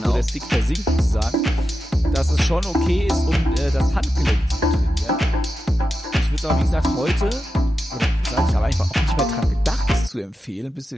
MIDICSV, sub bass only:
0, 0, Header, 1, 2, 480
1, 0, Start_track
1, 0, Key_signature, -1, "minor"
1, 0, Tempo, 468750
1, 51, Time_signature, 4, 2, 24, 8
1, 10326, End_track
2, 0, Start_track
2, 0, Title_t, "Sub bass"
2, 0, Program_c, 0, 38
2, 892, Note_on_c, 0, 38, 88
2, 1300, Note_off_c, 0, 38, 0
2, 1970, Note_on_c, 0, 38, 97
2, 2500, Note_off_c, 0, 38, 0
2, 2813, Note_on_c, 0, 38, 95
2, 3294, Note_on_c, 0, 36, 83
2, 3309, Note_off_c, 0, 38, 0
2, 4661, Note_off_c, 0, 36, 0
2, 4734, Note_on_c, 0, 38, 89
2, 5141, Note_off_c, 0, 38, 0
2, 6653, Note_on_c, 0, 38, 91
2, 7061, Note_off_c, 0, 38, 0
2, 8573, Note_on_c, 0, 38, 92
2, 8925, Note_off_c, 0, 38, 0
2, 8931, Note_on_c, 0, 41, 85
2, 9083, Note_off_c, 0, 41, 0
2, 9651, Note_on_c, 0, 31, 96
2, 10180, Note_off_c, 0, 31, 0
2, 10326, End_track
0, 0, End_of_file